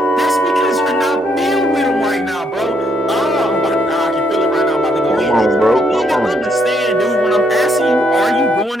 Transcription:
Already playing: bassoon F#2, french horn D4, oboe F#4, clarinet F#4, flute B5
0.77 flute A5
1.22 bassoon E2, french horn C#4, clarinet G4, oboe G4, flute G5
2.12 flute F#5
2.55 bassoon C#2, french horn E4, oboe A4, flute E5
3.86 bassoon D2, clarinet A4
4.30 clarinet F#4
4.75 clarinet G4
5.17 french horn F#4, clarinet A4, oboe B4
5.59 oboe A4
6.01 oboe G4
6.41 bassoon B2, french horn F#4, oboe F#4, clarinet B4, flute D5
6.87 clarinet F#4
7.34 clarinet A4
7.80 french horn E4, oboe B4, clarinet B4, flute G5
8.25 oboe B4

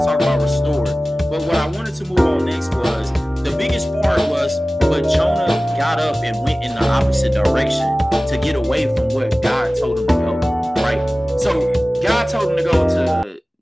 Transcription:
Already playing: upright piano B3 D4 E4 F#4 A4
0.00 vibraphone D5
0.07 muted upright bass stroke, closed hi-hat
0.20 upright bass C#2, snare
0.40 closed hi-hat
0.52 closed hi-hat
0.73 closed hi-hat
0.85 upright bass D2, closed hi-hat
1.05 closed hi-hat
1.19 kick, closed hi-hat
1.39 snare, closed hi-hat
1.52 upright bass D2, snare
1.73 closed hi-hat
1.85 closed hi-hat
2.05 closed hi-hat
2.17 upright bass F2, upright piano C4 D#4 F4 G4 A#4, kick, closed hi-hat
2.39 closed hi-hat
2.51 closed hi-hat
2.71 muted upright bass stroke, kick, closed hi-hat
2.83 upright bass C2, snare
3.03 closed hi-hat
3.15 kick, closed hi-hat
3.36 closed hi-hat
3.49 upright bass D#2, vibraphone D5, closed hi-hat
3.68 kick, closed hi-hat
3.82 closed hi-hat
3.94 vibraphone D#5
4.03 kick, closed hi-hat
4.16 upright bass F2, snare
4.37 vibraphone D5, closed hi-hat
4.49 closed hi-hat
4.68 closed hi-hat
4.80 upright bass D#2, upright piano C#4 D#4 F4 G#4 A#4, vibraphone C#5, kick, closed hi-hat
5.03 vibraphone D#5, closed hi-hat
5.14 kick, closed hi-hat
5.26 vibraphone F5
5.35 muted upright bass stroke, closed hi-hat
5.47 upright bass A#1, snare
5.67 closed hi-hat
5.80 closed hi-hat
6.01 closed hi-hat
6.13 upright bass A#1, closed hi-hat
6.33 closed hi-hat
6.46 kick, closed hi-hat
6.67 snare, closed hi-hat
6.79 upright bass C2, vibraphone C#5, snare
7.00 kick, closed hi-hat
7.13 vibraphone C5, closed hi-hat
7.32 closed hi-hat
7.44 upright bass D2, upright piano C4 D4 E4 G4 A4, vibraphone E5, kick, closed hi-hat
7.67 closed hi-hat
7.79 vibraphone G5, closed hi-hat
7.99 muted upright bass stroke, kick, closed hi-hat
8.11 upright bass C2, vibraphone D5, snare, closed hi-hat
8.31 closed hi-hat
8.43 kick, closed hi-hat
8.64 vibraphone C5, closed hi-hat
8.77 upright bass A1, closed hi-hat
8.96 kick, closed hi-hat
9.10 closed hi-hat
9.31 kick, closed hi-hat
9.43 upright bass B1, vibraphone B4, snare, closed hi-hat
9.64 closed hi-hat
9.76 vibraphone A4, closed hi-hat
9.96 closed hi-hat
10.08 upright bass E2, upright piano B3 D4 E4 F#4 A4, vibraphone D5, kick, closed hi-hat
10.42 vibraphone F#5, kick, closed hi-hat
10.63 muted upright bass stroke, closed hi-hat
10.75 upright bass C#2, vibraphone C#5, snare, closed hi-hat
11.07 closed hi-hat
11.28 vibraphone B4, closed hi-hat
11.41 upright bass B1, closed hi-hat
11.60 closed hi-hat
11.74 kick, closed hi-hat
11.95 closed hi-hat
12.07 upright bass D2, vibraphone C#5, snare, closed hi-hat
12.28 closed hi-hat
12.36 vibraphone C#5
12.40 vibraphone B4, closed hi-hat
12.59 closed hi-hat
12.71 upright bass F2, upright piano C4 D#4 F4 G4 A#4, vibraphone D#5, kick, closed hi-hat
12.95 closed hi-hat
13.06 vibraphone G5, closed hi-hat

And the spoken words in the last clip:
talk about restored. But what I wanted to move on next was the biggest part was, but Jonah got up and went in the opposite direction to get away from what God told him to go. Right. So God told him to go to